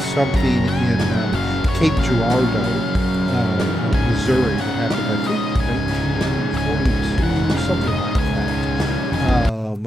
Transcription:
0.01 F#2 C#3 F#3 C#6, open hi-hat
0.34 F#1 F#2 C#3 F#3 A#5, kick, open hi-hat
0.68 F#2 C#3 F#3 G#5, open hi-hat
0.99 F#2 C#3 F#3, snare, open hi-hat
1.18 F#5
1.33 F#1 F#2 C#3 F#3 F5, open hi-hat
1.64 F#1 F#2 C#3 F#3 C#5, kick, open hi-hat
1.97 A#1 F#2 C#3 F#3 F5, kick, open hi-hat
2.30 F#2 C#3 F#3, snare, open hi-hat
2.64 F#2 C#3 F#3, open hi-hat
2.95 F#2 C#3 F#3, kick, open hi-hat
3.27 F#2 C#3 F#3, open hi-hat
3.59 F#2 C#3 F#3, snare, open hi-hat
3.93 C#1 C#2 G#2 C#3 G#5, kick, open hi-hat
4.25 C#1 C#2 G#2 C#3, open hi-hat
4.58 C#2 G#2 C#3 F#5, open hi-hat
4.90 C#2 G#2 C#3, snare, open hi-hat
4.94 F5
5.22 C#2 G#2 C#3, open hi-hat
5.27 D#5
5.55 C#1 C#2 G#2 C#3, kick, open hi-hat
5.60 G#5
5.88 C#2 G#2 C#3, snare, open hi-hat
6.21 C#2 G#2 C#3, snare, open hi-hat
6.53 C#1 C#2 G#2 C#3, open hi-hat
6.58 G#5
6.85 C#1 C#2 G#2 C#3, kick, open hi-hat
7.18 F1 C#2 G#2 C#3, kick, open hi-hat
7.23 F#5
7.34 snare
7.50 C#2 G#2 C#3, snare, open hi-hat
7.57 F5
7.82 C#2 G#2 C#3, open hi-hat
7.88 D#5
8.14 C#2 G#2 C#3, kick, open hi-hat
8.18 G#5
8.47 C#2 G#2 C#3, open hi-hat
8.78 C#2 G#2 C#3, snare, open hi-hat
9.11 F1 C#2 G#2 C#3 G#5, open hi-hat
9.29 kick
9.43 A#1 A#2 F3 A#3, kick, open hi-hat

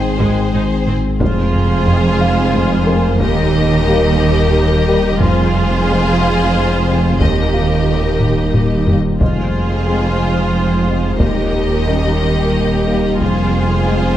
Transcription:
Already playing: G#1 D#3 G#3 C4 D#4 G#4 C5 G5
0.20 G#1 G#2 G#3, taiko
0.53 G#1 G#2 D#4
0.87 G#1 G#2 C4, taiko low-mid
1.20 F1 F2 G#3 C4 F4 G#4 C5, taiko
1.54 taiko low
1.86 G#3 C4, taiko low
2.21 F5
2.54 taiko low
2.87 G#3 C4 A#4
3.20 D#1 D#2 G3 A#3 D#4 G4 A#4 D#5, taiko
3.87 G3 A#3
4.88 G3 A#3
5.20 F1 F2 G#3 C4 F4 G#4 C5, taiko
5.86 G#3 C4
6.21 F5
6.87 G#3 C4
7.20 D#1 D#2 G3 A#3 D#4 G4 A#4 D#5, taiko
7.54 F4 F5
7.89 G3 A#3
8.21 taiko low-mid
8.54 taiko low-mid
8.87 G3 A#3, taiko low
9.19 F1 F2 G#3 C4 F4 G#4 C5 D#5, taiko
9.87 G#3 C4
10.86 G#3 C4
11.19 D#1 D#2 G3 A#3 D#4 G4 A#4 D#5, taiko
11.87 G3 A#3 C#4 D#5
12.87 G3 A#3
13.20 F1 F2 G#3 F4 G#4 C5, taiko
13.87 G#3 C4

